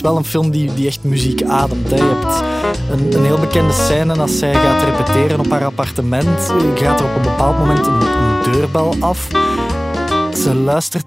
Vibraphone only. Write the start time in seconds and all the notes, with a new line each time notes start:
1.07 A3 B3 D4 F#4
1.85 F#3 A3 B3 D4 F#4
3.00 F3 G#3 B3 C#4 G#4
4.15 F3 G#3 A#3 C#4 F#4
5.31 A3 B3 C4 D#4 F4
6.46 G3 B3 D4 E4 F#4
7.63 G3 A3 C#4 E4 G4
8.78 F#3 A3 C#4 D4 E4
9.31 G3 A#3 C#4 D#4 F4
10.33 F#3 A3 C#4 D4 F#4
10.47 F#3 C#4 D4 E4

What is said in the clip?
wel een film die, die echt muziek ademt. Hè. Je hebt een, een heel bekende scène als zij gaat repeteren op haar appartement. Gaat er op een bepaald moment een, een deurbel af. Ze luistert